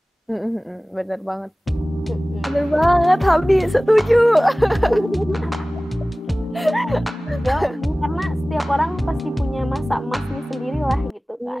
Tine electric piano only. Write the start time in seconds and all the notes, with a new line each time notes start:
1.66 F3 A#3 D4 D#4 G4
2.81 D#3 A#3 C4 D4 G4
4.74 F3 A#3 D4 D#4 G4
6.27 F3 A#3 C4 D4 A4
7.82 F3 A#3 D4 D#4 G4
8.98 D#3 A#3 C4 D4 G4
10.89 F3 A#3 D4 D#4 G4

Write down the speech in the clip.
-hmm. bener banget. Mm Bener banget, Habdi, setuju. ya, karena setiap orang pasti punya masa emasnya sendiri lah gitu kan.